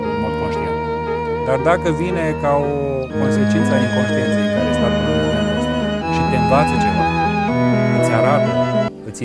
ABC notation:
X:1
M:6/8
L:1/16
Q:3/8=41
K:G#m
V:1 name="Violin"
a2 a2 a2 a2 e'2 d'2 | g'6 f'6 | e'4 d'2 c'4 b2 |]
V:2 name="Violin"
A8- A2 z2 | d12 | g6 e6 |]
V:3 name="Viola" clef=bass
G2 G2 G2 =G2 G2 G2 | D, G, B, G, D, G, B, G, D, G, B, G, | E, G, B, G, E, G, B, G, E, G, B, G, |]
V:4 name="Cello" clef=bass
D,,6 D,,6 | G,,6 D,,6 | E,,6 B,,6 |]